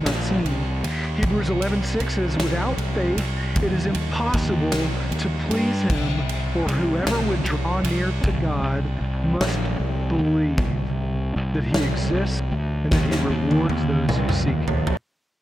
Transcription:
0.05 fingered electric bass A#1, snare, ride
0.45 fingered electric bass C2, ride
0.84 fingered electric bass D#2, ride
1.23 fingered electric bass C2, kick, ride
1.62 ride
2.00 fingered electric bass C2, ride
2.39 fingered electric bass C2, snare, ride
2.77 fingered electric bass C2, ride
3.17 fingered electric bass C2, ride
3.56 fingered electric bass D#2, kick, ride
3.95 fingered electric bass D#2, ride
4.33 fingered electric bass D#2, kick, ride
4.72 fingered electric bass C2, snare, ride
5.11 fingered electric bass D#2, ride
5.50 fingered electric bass G2, ride
5.90 fingered electric bass C2, kick, crash
6.29 ride
6.66 fingered electric bass C2, ride
7.05 fingered electric bass C2, snare, ride
7.44 fingered electric bass C2, ride
7.83 fingered electric bass C2, ride
8.23 fingered electric bass C2, kick
8.62 fingered electric bass C2
9.01 fingered electric bass C2
9.40 fingered electric bass A#1, snare
9.80 fingered electric bass C2
10.19 fingered electric bass D#2
10.58 fingered electric bass C2, kick
11.36 fingered electric bass C2
11.74 fingered electric bass C2, snare
12.13 fingered electric bass C2
12.52 fingered electric bass D2
12.91 fingered electric bass D#2, kick, snare
13.11 snare
13.30 fingered electric bass D#2
13.51 high tom
13.69 fingered electric bass D#2, high tom
14.09 fingered electric bass C2, mid tom
14.29 mid tom
14.48 fingered electric bass D#2
14.68 floor tom
14.87 fingered electric bass A#1, floor tom

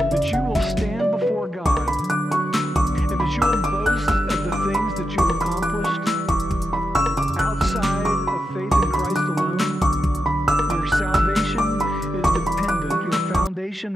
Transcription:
Already playing: 808-style bass F#1, ambient pad F#3 F#4 B4 C#5
0.00 cross-stick
0.11 clean electric guitar C#3, felt piano D5, closed hi-hat
0.17 closed hi-hat
0.22 808-style bass F#2, closed hi-hat
0.28 closed hi-hat
0.33 808-style bass F#1, clean electric guitar C#3, felt piano F#5, closed hi-hat
0.55 808-style bass F#1, clean electric guitar F#3, felt piano E5, kick, snare, closed hi-hat
0.62 closed hi-hat
0.70 closed hi-hat
0.77 kick, snare
0.99 felt piano D5
1.22 felt piano B4
1.65 808-style bass B1, clean electric guitar D3, ambient pad B3 F#4 B4 D5, felt piano C#6, synth bell D6, kick, closed hi-hat
1.77 cross-stick
1.88 clean electric guitar D3, felt piano B5, closed hi-hat
1.93 closed hi-hat
1.99 808-style bass F#3, closed hi-hat
2.04 closed hi-hat
2.10 clean electric guitar D3, felt piano D6, synth bell F#6, closed hi-hat
2.31 clean electric guitar F#3, felt piano C#6, closed hi-hat
2.54 clean electric guitar D3, synth bell E6, snare, clap, closed hi-hat
2.76 808-style bass B1, clean electric guitar D3, felt piano C#6, synth bell D6, kick, closed hi-hat
2.87 closed hi-hat
2.98 808-style bass B1, kick, closed hi-hat
3.09 closed hi-hat
3.20 clean electric guitar D3, felt piano B5
3.42 808-style bass G1, clean electric guitar D3, ambient pad G3 G4 B4, synth bell D6, felt piano E6, closed hi-hat
3.53 cross-stick
3.64 clean electric guitar D3, felt piano D6, closed hi-hat
3.86 808-style bass G1, clean electric guitar D3, felt piano F#6, synth bell F#6, closed hi-hat
4.08 808-style bass G1, clean electric guitar G3, felt piano E6, kick, snare, closed hi-hat
4.30 clean electric guitar D3, synth bell E6, snare, clap, closed hi-hat
4.52 clean electric guitar D3, felt piano D6, synth bell D6
4.74 felt piano B5, closed hi-hat
4.96 clean electric guitar D3, closed hi-hat
5.18 808-style bass E1, clean electric guitar E3, ambient pad E3 E4, felt piano C#6, synth bell D6, kick, closed hi-hat
5.29 cross-stick
5.40 clean electric guitar E3, felt piano B5, closed hi-hat
5.46 closed hi-hat
5.52 closed hi-hat
5.57 closed hi-hat
5.62 clean electric guitar E3, felt piano D6, synth bell F#6, closed hi-hat
5.84 clean electric guitar G3, felt piano C#6, closed hi-hat
6.07 clean electric guitar E3, synth bell E6, snare, clap, closed hi-hat
6.29 808-style bass E1, clean electric guitar E3, felt piano C#6, synth bell D6, kick, closed hi-hat
6.40 closed hi-hat
6.51 808-style bass E1, kick, closed hi-hat
6.62 closed hi-hat
6.73 clean electric guitar E3, felt piano B5
6.95 808-style bass F#1, clean electric guitar C#3, ambient pad F#3 F#4 B4, synth bell C#6, felt piano E6, closed hi-hat
7.06 cross-stick
7.17 clean electric guitar C#3, felt piano D6, closed hi-hat
7.22 closed hi-hat
7.28 808-style bass F#2, closed hi-hat
7.34 closed hi-hat
7.39 808-style bass F#1, clean electric guitar C#3, synth bell E6, felt piano F#6, closed hi-hat
7.61 808-style bass F#1, clean electric guitar F#3, felt piano E6, kick, snare, closed hi-hat
7.68 closed hi-hat
7.76 closed hi-hat
7.83 clean electric guitar C#3, synth bell D6, snare, clap, closed hi-hat
8.05 clean electric guitar C#3, synth bell C#6, felt piano D6
8.27 felt piano B5
8.49 clean electric guitar C#3
8.71 808-style bass B1, clean electric guitar D3, ambient pad B3 D5, felt piano C#6, synth bell D6, kick, closed hi-hat
8.82 cross-stick
8.93 clean electric guitar D3, felt piano B5, closed hi-hat
8.99 closed hi-hat
9.04 808-style bass F#3, closed hi-hat
9.10 closed hi-hat
9.15 clean electric guitar D3, felt piano D6, synth bell F#6, closed hi-hat
9.37 clean electric guitar F#3, felt piano C#6, closed hi-hat
9.60 clean electric guitar D3, synth bell E6, snare, clap, closed hi-hat
9.81 808-style bass B1, clean electric guitar D3, felt piano C#6, synth bell D6, kick, closed hi-hat
9.93 closed hi-hat
10.04 808-style bass B1, kick, closed hi-hat
10.15 closed hi-hat
10.26 clean electric guitar D3, felt piano B5
10.48 808-style bass G1, clean electric guitar D3, ambient pad G3 G4 B4, synth bell D6, felt piano E6, closed hi-hat
10.59 cross-stick
10.70 clean electric guitar D3, felt piano D6, closed hi-hat
10.92 808-style bass G1, clean electric guitar D3, felt piano F#6, synth bell F#6, closed hi-hat
11.14 808-style bass G1, clean electric guitar G3, felt piano E6, kick, snare, closed hi-hat
11.36 clean electric guitar D3, synth bell E6, snare, clap, closed hi-hat
11.58 clean electric guitar D3, felt piano D6, synth bell D6
11.80 felt piano B5, closed hi-hat
12.02 clean electric guitar D3, closed hi-hat
12.24 808-style bass E1, clean electric guitar E3, ambient pad E3 E4 G4, felt piano C#6, synth bell D6, kick, closed hi-hat
12.35 cross-stick
12.46 clean electric guitar E3, felt piano B5, closed hi-hat
12.52 closed hi-hat
12.57 closed hi-hat
12.63 closed hi-hat
12.68 clean electric guitar E3, felt piano D6, synth bell F#6, closed hi-hat
12.90 clean electric guitar G3, felt piano C#6, closed hi-hat
13.12 clean electric guitar E3, synth bell E6, snare, clap, closed hi-hat
13.35 808-style bass E1, clean electric guitar E3, felt piano C#6, synth bell D6, kick, closed hi-hat

